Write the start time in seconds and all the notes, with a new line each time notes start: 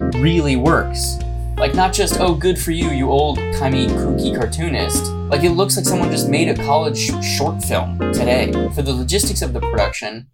Already playing: D#2 F3 G3 A3 C4 D#4
0.12 D2 A4, kick, ride
0.65 C2 F4, kick, snare, hi-hat pedal, ride
1.03 ride
1.20 A#1, kick, ride
1.58 G#4
1.73 G#1, kick, snare, hi-hat pedal, ride
2.10 F3 G#3 A#3 C4 D4 F4
2.27 C2, kick, ride
2.44 A#1
2.62 G#1
2.80 D2 F4, kick, snare, hi-hat pedal, ride
3.19 ride
3.34 F2 A4, kick, ride
3.71 F3 G3 A3 C4 D#4, ride
3.88 C2 F4, kick, snare, hi-hat pedal, ride
4.24 C2, ride
4.41 D#2, kick, ride
4.79 G#4
4.95 F2, kick, snare, hi-hat pedal, ride
5.32 F4, ride
5.48 C3, kick, ride
5.86 D#3 G3 A#3 C4 D4, snare
6.02 A#2 F4, kick, snare, hi-hat pedal, ride
6.55 A2 A4, kick, ride
7.09 G2, kick, snare, hi-hat pedal, ride
7.13 F4
7.46 ride
7.62 F2, kick, ride
8.00 F3 G#3 A#3 C4 D4 G#4
8.16 D#2, kick, snare, hi-hat pedal, ride
8.53 F4, ride
8.69 D2, kick
9.23 C2, kick, snare, hi-hat pedal, ride
9.62 A#4
9.77 A#1, kick, ride
9.81 C5